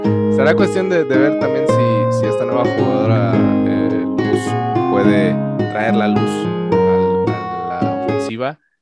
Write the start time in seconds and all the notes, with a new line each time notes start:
Already playing: G#3
0.04 G#2 A#4
0.58 G#4, muted steel-string acoustic guitar stroke
1.13 D#4, muted steel-string acoustic guitar stroke
1.41 A#4
1.68 A#2 C5
2.23 G#4, muted steel-string acoustic guitar stroke
2.51 C#4
2.64 F#4
2.77 C3 F4
3.05 A#2
3.33 G#2 D#3 C4 D#4 G#4
3.90 muted steel-string acoustic guitar stroke
4.19 F#4
4.25 G#4
4.33 F#4
4.46 A#2 G#4
4.75 C3 F4
5.03 C#3 G#3 D#4
5.60 F#4, muted steel-string acoustic guitar stroke
5.88 G#3
6.16 D#3 G#4
6.44 F3
6.72 F#2 A#4
7.26 F#4, muted steel-string acoustic guitar stroke
7.81 C#4, muted steel-string acoustic guitar stroke
8.08 G#4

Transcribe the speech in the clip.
Será cuestión de, ver también si, si, esta nueva jugadora eh, Luz puede traer la luz a la ofensiva